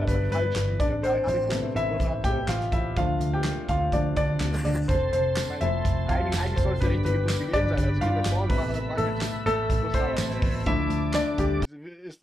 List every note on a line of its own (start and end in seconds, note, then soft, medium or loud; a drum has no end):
0.00 0.76 D3 medium
0.00 0.76 G3 soft
0.00 0.09 B3 medium
0.00 0.81 D4 medium
0.00 0.82 E4 medium
0.00 0.80 D5 medium
0.00 0.81 E5 medium
0.08 0.27 G1 medium
0.08 0.31 B3 medium
0.08 0.30 B4 medium
0.08 kick medium
0.08 closed hi-hat medium
0.31 0.51 G2 medium
0.31 0.77 B3 medium
0.31 0.77 B4 medium
0.31 closed hi-hat medium
0.55 0.75 G1 medium
0.55 snare medium
0.55 clap medium
0.55 closed hi-hat medium
0.80 1.19 A1 medium
0.80 1.03 D4 medium
0.80 1.02 D5 medium
0.80 kick loud
0.80 closed hi-hat medium
1.03 1.27 C4 medium
1.03 1.27 C5 medium
1.03 closed hi-hat medium
1.27 1.57 A1 medium
1.27 1.73 C4 medium
1.27 1.78 C5 medium
1.27 closed hi-hat medium
1.51 2.92 C3 soft
1.51 2.93 A3 soft
1.51 2.93 B3 medium
1.51 snare medium
1.51 clap medium
1.51 closed hi-hat medium
1.76 1.96 A1 medium
1.76 2.21 E4 medium
1.76 2.26 E5 loud
1.76 closed hi-hat medium
2.00 2.20 A1 loud
2.00 kick medium
2.00 closed hi-hat medium
2.24 2.44 A2 medium
2.24 2.47 G4 medium
2.24 2.46 G5 medium
2.24 kick medium
2.24 closed hi-hat medium
2.48 2.68 A1 medium
2.48 2.72 F4 medium
2.48 2.73 F5 medium
2.48 snare medium
2.48 clap medium
2.48 closed hi-hat medium
2.60 snare soft
2.72 2.92 A1 medium
2.72 2.96 E4 medium
2.72 2.97 E5 medium
2.72 kick medium
2.72 closed hi-hat medium
2.96 3.16 D2 medium
2.96 3.29 F3 soft
2.96 3.29 A3 soft
2.96 3.29 D4 medium
2.96 3.31 F4 medium
2.96 3.34 F5 medium
2.96 kick medium
2.96 closed hi-hat medium
3.20 3.50 D2 medium
3.20 closed hi-hat medium
3.34 3.67 G4 medium
3.34 3.70 G5 medium
3.44 snare loud
3.44 clap medium
3.44 closed hi-hat medium
3.68 3.88 D2 medium
3.68 3.92 F4 medium
3.68 3.94 F5 medium
3.68 kick medium
3.68 closed hi-hat medium
3.92 4.12 D2 medium
3.92 4.15 F3 soft
3.92 4.15 A3 soft
3.92 4.16 D4 medium
3.92 4.16 D5 medium
3.92 kick medium
3.92 closed hi-hat medium
4.16 4.36 D3 medium
4.16 4.62 D4 medium
4.16 4.63 D5 loud
4.16 kick medium
4.16 closed hi-hat medium
4.40 4.60 D2 loud
4.40 snare medium
4.40 clap medium
4.40 closed hi-hat medium
4.53 snare soft
4.65 4.85 D2 medium
4.65 4.88 D4 medium
4.65 4.90 D5 medium
4.65 closed hi-hat medium
4.88 5.09 F1 medium
4.88 5.12 C4 medium
4.88 6.80 A4 medium
4.88 5.11 C5 medium
4.88 6.80 A5 medium
4.88 6.80 C6 medium
4.88 kick medium
4.88 closed hi-hat medium
5.13 5.42 F1 medium
5.13 5.58 C4 medium
5.13 5.58 C5 medium
5.13 closed hi-hat medium
5.36 snare loud
5.36 clap medium
5.36 closed hi-hat medium
5.36 tambourine medium
5.61 5.81 F1 medium
5.61 6.77 F3 medium
5.61 6.78 A3 soft
5.61 6.57 C4 medium
5.61 6.07 E4 medium
5.61 6.10 E5 medium
5.61 closed hi-hat medium
5.85 6.05 F1 medium
5.85 kick medium
5.85 closed hi-hat medium
6.09 6.35 F2 medium
6.09 6.32 F4 medium
6.09 6.31 F5 medium
6.09 kick medium
6.09 closed hi-hat medium
6.33 6.53 F1 loud
6.33 snare medium
6.33 clap medium
6.33 closed hi-hat medium
6.33 tambourine medium
6.46 snare soft
6.56 6.77 F1 medium
6.56 6.80 C4 medium
6.56 6.79 C5 medium
6.56 kick medium
6.56 closed hi-hat medium
6.80 7.01 G1 medium
6.80 8.46 D3 soft
6.80 8.46 G3 soft
6.80 6.88 B3 medium
6.80 8.48 G4 medium
6.80 6.86 B4 medium
6.80 8.49 D5 medium
6.80 10.63 B5 medium
6.80 kick medium
6.80 closed hi-hat medium
7.05 7.35 G1 medium
7.05 7.51 B3 medium
7.05 7.55 B4 medium
7.05 closed hi-hat medium
7.29 snare loud
7.29 clap medium
7.29 closed hi-hat medium
7.29 tambourine medium
7.53 7.73 G1 medium
7.53 7.99 D4 medium
7.53 8.03 D5 loud
7.53 kick medium
7.53 closed hi-hat medium
7.77 7.97 G1 medium
7.77 kick medium
7.77 closed hi-hat medium
8.01 8.21 G2 medium
8.01 8.25 F4 medium
8.01 8.24 F5 medium
8.01 closed hi-hat medium
8.25 8.46 G1 medium
8.25 snare loud
8.25 clap medium
8.25 closed hi-hat medium
8.25 tambourine medium
8.49 8.89 A1 medium
8.49 8.82 C3 soft
8.49 8.82 A3 soft
8.49 8.95 B3 medium
8.49 10.64 A4 medium
8.49 8.99 B4 medium
8.49 10.65 E5 medium
8.49 kick loud
8.49 open hi-hat medium
8.74 closed hi-hat medium
8.97 9.28 A1 medium
8.97 9.43 A3 medium
8.97 9.45 A4 medium
8.97 closed hi-hat medium
9.21 snare loud
9.21 clap medium
9.21 closed hi-hat medium
9.21 tambourine medium
9.46 9.66 A1 medium
9.46 9.91 A3 medium
9.46 9.91 A4 loud
9.46 closed hi-hat medium
9.70 9.90 A1 loud
9.70 kick medium
9.70 closed hi-hat medium
9.94 10.14 A2 medium
9.94 10.63 C4 medium
9.94 10.69 C5 loud
9.94 kick medium
9.94 closed hi-hat medium
10.17 10.38 A1 medium
10.17 snare loud
10.17 clap medium
10.17 closed hi-hat medium
10.17 tambourine medium
10.30 snare soft
10.42 10.62 A1 medium
10.42 kick medium
10.42 open hi-hat medium
10.66 10.86 D2 medium
10.66 11.58 D3 medium
10.66 11.59 F3 soft
10.66 11.59 A3 medium
10.66 11.12 E4 medium
10.66 11.62 A4 medium
10.66 11.62 D5 medium
10.66 11.16 E5 loud
10.66 11.62 D6 medium
10.66 kick loud
10.66 closed hi-hat medium
10.89 11.19 D2 medium
10.89 closed hi-hat medium
11.13 11.37 D4 medium
11.13 11.39 D5 medium
11.13 snare loud
11.13 clap medium
11.13 closed hi-hat loud
11.13 tambourine medium
11.38 11.58 D2 medium
11.38 11.61 G3 medium
11.38 11.65 G4 medium
11.38 kick medium
11.38 closed hi-hat medium
11.62 11.65 E2 medium
11.62 kick medium